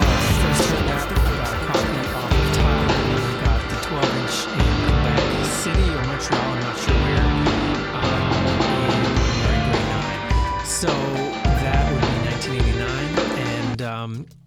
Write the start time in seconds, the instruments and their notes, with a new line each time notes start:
0.00 fingered electric bass G1, overdriven electric guitar G2 D3 G3, tonewheel organ D4 G4 B4 D5, kick, crash
0.30 fingered electric bass D2, overdriven electric guitar D3 A3 D4, kick, crash
0.58 fingered electric bass G1, overdriven electric guitar G2 D3 G3, snare, crash
0.88 tonewheel organ D4 G4 B4 D5, crash
1.16 kick, crash
1.32 tonewheel organ D4 G4 B4 D5
1.45 crash
1.74 snare, crash
2.03 crash
2.18 snare
2.31 fingered electric bass G1, overdriven electric guitar G2 D3 G3, tonewheel organ D4 G4 B4 D5, kick, crash
2.60 fingered electric bass D2, overdriven electric guitar D3 A3 D4, kick, crash
2.87 fingered electric bass G1, overdriven electric guitar G2 D3 G3, snare, crash
3.16 tonewheel organ D4 G4 B4 D5, crash
3.45 kick, crash
3.58 tonewheel organ D4 G4 B4 D5
3.74 crash
4.02 snare, crash
4.31 crash
4.47 snare
4.59 fingered electric bass G1, overdriven electric guitar G2 D3 G3, tonewheel organ D4 G4 B4 E5, kick, crash
4.88 fingered electric bass D2, overdriven electric guitar D3 A3 D4, kick, crash
5.15 fingered electric bass G1, overdriven electric guitar G2 D3 G3, snare, crash
5.44 tonewheel organ D4 G4 B4 D5, crash
5.74 kick, crash
5.88 tonewheel organ D4 G4 B4 D5
6.04 crash
6.32 snare, crash
6.61 crash
6.76 snare
6.87 fingered electric bass G1, overdriven electric guitar G2 D3 G3, tonewheel organ D4 G4 B4 D5, kick, crash
7.16 fingered electric bass D2, overdriven electric guitar D3 A3 D4, kick, crash
7.44 fingered electric bass G1, overdriven electric guitar G2 D3 G3, snare, crash
7.73 tonewheel organ D4 G4 B4 D5, crash
8.02 fingered electric bass F1, overdriven electric guitar F2 C3 F3, tonewheel organ C4 F4 C5 F5, snare
8.15 tonewheel organ C4 F4 C5 F5
8.31 snare
8.45 snare
8.59 fingered electric bass C2, overdriven electric guitar C3 G3 C4, tonewheel organ C4 G4 C5 G5, snare
8.89 snare
9.03 snare
9.16 fingered electric bass G1, tonewheel organ D4 G4 B4 D5, kick, crash
9.44 fingered electric bass D2, lead electric guitar D5 F5, kick, open hi-hat
9.73 fingered electric bass G1, lead electric guitar B4 G5, snare, open hi-hat
10.02 tonewheel organ D4 G4 B4 D5, lead electric guitar D5 A#5, open hi-hat
10.30 lead electric guitar B5, kick, open hi-hat
10.44 tonewheel organ D4 G4 B4 D5
10.59 open hi-hat
10.87 snare, open hi-hat
11.16 lead electric guitar G5, open hi-hat
11.31 snare
11.44 fingered electric bass G1, tonewheel organ D4 G4 B4 D5, lead electric guitar F5, kick, open hi-hat
11.58 lead electric guitar G5
11.73 fingered electric bass D2, lead electric guitar F5, kick, open hi-hat
11.87 lead electric guitar D5
12.00 fingered electric bass G1, lead electric guitar A#4, snare, open hi-hat
12.15 lead electric guitar D5
12.30 tonewheel organ D4 G4 B4 D5, lead electric guitar A#4, open hi-hat
12.45 lead electric guitar G4
12.60 lead electric guitar F4, kick, open hi-hat
12.73 tonewheel organ D4 G4 B4 D5, lead electric guitar G4
12.87 lead electric guitar F4, open hi-hat
13.00 lead electric guitar D4
13.15 lead electric guitar D4, snare, open hi-hat
13.45 open hi-hat
13.61 snare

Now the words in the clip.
All right, I first heard what's that. I got a Oh, copy Jennifer, off of Tyler when he got the 12 inch in Quebec City or Montreal. I'm not sure where. Um, in when we were in grade nine, so that would be 1989, and um,